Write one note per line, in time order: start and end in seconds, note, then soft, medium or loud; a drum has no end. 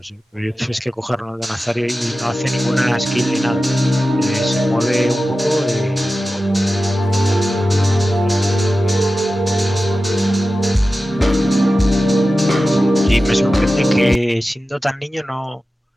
1.42 6.05 C3 medium
1.42 10.71 G3 medium
1.42 6.05 D4 medium
1.42 6.05 D#4 medium
1.42 6.05 A#4 medium
1.42 shaker medium
1.60 shaker soft
1.89 shaker medium
2.01 shaker medium
2.18 shaker soft
2.47 shaker medium
2.59 shaker medium
2.77 shaker soft
3.06 shaker medium
3.19 shaker medium
3.35 shaker soft
3.64 shaker medium
3.77 shaker medium
3.93 shaker soft
4.22 shaker medium
4.35 shaker medium
4.52 shaker soft
4.81 shaker medium
4.93 shaker medium
5.10 shaker soft
5.39 shaker medium
5.51 shaker medium
5.68 shaker soft
5.97 shaker medium
6.09 10.71 G2 medium
6.09 14.15 A#3 medium
6.09 10.71 F4 medium
6.09 10.71 A4 medium
6.09 shaker medium
6.26 shaker soft
6.55 shaker medium
6.67 shaker medium
6.83 shaker soft
7.13 shaker medium
7.25 shaker medium
7.42 shaker soft
7.71 shaker medium
7.84 shaker medium
8.00 shaker soft
8.30 shaker medium
8.42 shaker medium
8.59 shaker medium
8.88 shaker medium
9.01 shaker medium
9.18 shaker soft
9.47 shaker medium
9.59 shaker medium
9.76 shaker medium
10.05 shaker medium
10.18 shaker medium
10.34 shaker soft
10.63 shaker medium
10.75 14.15 C3 medium
10.75 14.15 D#3 medium
10.75 14.15 G3 medium
10.75 14.15 D5 medium
10.75 kick loud
10.75 shaker medium
10.92 shaker soft
11.19 11.58 G3 medium
11.19 11.59 C4 medium
11.19 11.59 D4 medium
11.19 11.60 D#4 medium
11.19 11.60 A#4 medium
11.19 kick medium
11.19 cross-stick medium
11.19 shaker medium
11.33 shaker medium
11.51 shaker soft
11.59 12.74 G3 medium
11.59 12.75 C4 medium
11.59 12.76 D4 medium
11.64 12.77 D#4 medium
11.64 12.78 A#4 medium
11.79 kick medium
11.79 shaker medium
11.92 shaker medium
12.09 shaker soft
12.38 shaker medium
12.49 cross-stick medium
12.49 shaker medium
12.66 shaker soft
12.75 13.48 G3 medium
12.75 13.49 C4 medium
12.75 13.50 D4 medium
12.81 13.51 D#4 medium
12.81 13.52 G4 medium
12.96 shaker medium
13.07 kick loud
13.07 shaker medium
13.25 shaker soft
13.51 13.90 G3 medium
13.51 13.92 C4 medium
13.51 13.92 D4 medium
13.51 13.92 D#4 medium
13.51 kick medium
13.51 cross-stick medium
13.51 shaker medium
13.56 13.93 C5 loud
13.67 shaker medium
13.84 shaker soft
13.92 14.15 G3 medium
13.92 14.15 C4 medium
13.92 14.15 D4 medium
13.97 14.15 D#4 medium
13.97 14.15 A#4 medium
14.11 kick medium
14.11 shaker medium